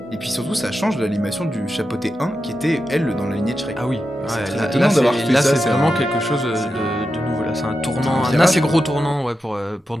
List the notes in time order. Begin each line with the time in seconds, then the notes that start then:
Already playing: E5
0.02 B1 B3 F#4 D#5
0.41 B3
1.15 C#4 D#5
1.52 B3
2.24 C#2 A#3 A#4 E5
2.99 B3
3.35 C#4 C#5
3.74 D#4
4.47 A#1 C#4 F5
4.84 D#4
5.22 F4
6.70 D#2 F#4 A#4 C#5 F#5
7.08 D#4
7.92 A#3
8.36 D#4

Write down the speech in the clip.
Et puis surtout, ça change de l'animation du chapeauté 1, qui était, elle, dans la lignée de Shrek. Ah oui, C'est ouais, là, étonnant là, d'avoir fait là, ça, c'est c'est vraiment un- quelque chose euh, de, nouveau. Là, c'est un tournant, un assez gros tournant ouais, pour, euh, pour Mm.